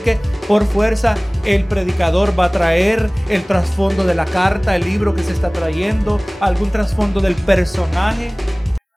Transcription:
<<
  \new Staff \with { instrumentName = "Marimba" } { \time 4/4 \key b \minor \tempo 4 = 164 r1 | r1 | r2 r8 a'8 r8 fis'8 | r4. e'16 e'16 r2 |
r1 | r1 | }
  \new Staff \with { instrumentName = "808-style bass" } { \clef bass \time 4/4 \key b \minor fis,,8 r4 a,,2~ a,,16 r16 | a,,8 r8 d,8 c,2~ c,16 r16 | b,,8 r4 d,2~ d,16 r16 | b,,8 r8 e,8 d,2~ d,16 r16 |
fis,,8 r4 a,,2~ a,,16 r16 | a,,8 r8 d,8 c,8 e,,8. a,,4 r16 | }
  \new DrumStaff \with { instrumentName = "Drums" } \drummode { \time 4/4 <hho bd>16 hh16 <hho bd>16 sn16 <hho sn>8 <hho sn>16 sn16 hho8 hho16 bd16 <hho sn>8 <hho bd>16 sn16 | <hho bd>8 <hho bd>8 <hho sn>16 sn16 hho8 <hho sn>8 <hho sn>16 <hho sn>16 <hho sn>8 <hho sn>8 | <hho bd>16 hh16 <hho bd>16 sn16 <hho sn>8 hho16 sn16 hho8 <hho sn>16 <hho sn>16 <hho sn>8 <hho sn>32 <hho sn>32 <hho sn>16 | <hho bd>8 <hho bd>8 <hho sn>16 sn8. <hho sn>16 <hho sn>16 <hho bd>8 <hho sn>16 hh16 hho16 sn16 |
<hho bd>16 hh16 <hho bd>16 sn16 <hho sn>8 hho16 sn16 hho8 hho16 bd16 <hho sn>8 <hho bd>16 sn16 | <hho bd>8 <hho bd>8 <hho sn>16 sn16 <hho sn>8 <hho sn>16 sn16 hho16 <hho sn>16 <hho sn>8 <hho bd>8 | }
>>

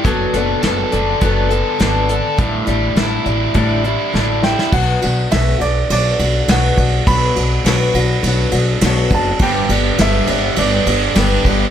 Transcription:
<<
  \new Staff \with { instrumentName = "Grand piano" } { \time 4/4 \key b \minor \tempo 4 = 103 r1 | r2. r8 g''8 | fis''4 e''8 d''8 d''4 fis''4 | b''2.~ b''8 a''8 |
g''4 e''4 d''2 | }
  \new Staff \with { instrumentName = "Overdriven electric guitar" } { \time 4/4 \key b \minor fis8 b8 a'8 d'8 b8 a'8 d'8 a'8 | a,8 g8 e'8 d'8 g8 e'8 d'8 e'8 | r1 | r1 |
g,8 b8 g8 b8 g'8 d'8 g'8 b8 | }
  \new Staff \with { instrumentName = "Steel-string acoustic guitar" } { \time 4/4 \key b \minor <fis b d' a'>8 <b d' a'>8 <fis b d' a'>8 <b d' a'>8 <fis b d' a'>8 <b d' a'>8 <fis b d' a'>8 <b d' a'>8 | <a, d g d' e'>8 <g d' e'>8 <d g d' e'>8 <g d' e'>8 <a, d g d' e'>8 <g d' e'>8 <d g d' e'>8 <g d' e'>8 | <b, fis b d' fis'>8 <b d' fis'>8 <b, fis b d' fis'>8 <b d' fis'>8 <fis b d' fis'>8 <b d' fis'>8 <b, fis b d' fis'>8 <b d' fis'>8 | <b, fis b d' fis'>8 <b d' fis'>8 <b, fis b d' fis'>8 <b d' fis'>8 <fis b d' fis'>8 <b d' fis'>8 <b, fis b d' fis'>8 <b d' fis'>8 |
<g, d g b d' g'>8 <g b d' g'>8 <g, d g b d' g'>8 <g b d' g'>8 <g b d' g'>8 <g b d' g'>8 <g, d g b d' g'>8 <g b d' g'>8 | }
  \new Staff \with { instrumentName = "Upright bass" } { \clef bass \time 4/4 \key b \minor fis,,8 fis,,8 fis,,8 fis,,8 fis,,4 gis,,4 | a,,8 a,,8 a,,8 a,,8 a,,4 a,,4 | b,,8 b,,8 b,,8 b,,8 b,,8 b,,8 b,,8 b,,8 | b,,8 b,,8 b,,8 b,,8 b,,8 b,,8 b,,8 fis,,8 |
g,,8 g,,8 g,,8 g,,8 g,,8 g,,8 g,,8 g,,8 | }
  \new DrumStaff \with { instrumentName = "Drums" } \drummode { \time 4/4 <hh bd>8 hh8 <hh sn>8 hh8 <hh bd>8 hh8 <hh sn>8 hh8 | <hh bd>8 hh8 <hh sn>8 hh8 <hh bd>8 hh8 sn8 sn16 sn16 | <cymc bd>8 cymr8 <cymr sn>8 cymr8 cymr8 cymr8 <cymr sn>8 <bd cymr>8 | <bd cymr>8 cymr8 <cymr sn>8 cymr8 cymr8 cymr8 <cymr sn>8 <bd cymr>8 |
<bd cymr>8 cymr8 <cymr sn>8 cymr8 cymr8 cymr8 <cymr sn>8 <bd cymr>8 | }
>>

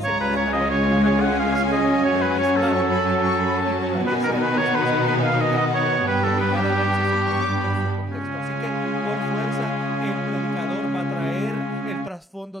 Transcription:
<<
  \new Staff \with { instrumentName = "Violin section" } { \time 12/8 \key des \mixolydian \tempo 4. = 119 bes''4. aes''1~ aes''8~ | aes''4. ges''8 des'''8 ces'''8 a''8 des'''8 ces'''8 a''4. | aes''4. ges''4. aes''4. ges''4. | g''2. b''8 des'''8 d'''8 b''8. r8. |
aes''1.~ | aes''1. | }
  \new Staff \with { instrumentName = "Oboe" } { \time 12/8 \key des \mixolydian des''8 ces''8 des''8 ees''8 des''4 des''8 ges''8 f''8 f''8 ees''4 | des''8 ces''8 des''8 a'1 r8 | ces''8 bes'8 ces''8 des''8 ces''4 ces''8 f''8 ees''8 ees''8 des''4 | b'8 a'8 b'8 g'1 r8 |
des'1.~ | des'1. | }
  \new Staff \with { instrumentName = "Violin section" } { \time 12/8 \key des \mixolydian << { f'1. | ges'1.~ | ges'1. | g'1~ g'4. r8 |
f'1.~ | f'1. | } \\ { des'1.~ | des'1. | ees'1. | d'1~ d'4. r8 |
r1. | r1. | } >> }
  \new Staff \with { instrumentName = "Viola section" } { \clef bass \time 12/8 \key des \mixolydian << { des'1.~ | des'1. | ces'1.~ | ces'1~ ces'4. r8 |
r1. | r1. | } \\ { aes1. | ges1. | ees1. | g1~ g4. r8 |
aes1.~ | aes1. | } >> }
  \new Staff \with { instrumentName = "Cello section" } { \clef bass \time 12/8 \key des \mixolydian des,1. | ges,1. | ces1. | g,1~ g,4. r8 |
des1.~ | des1. | }
>>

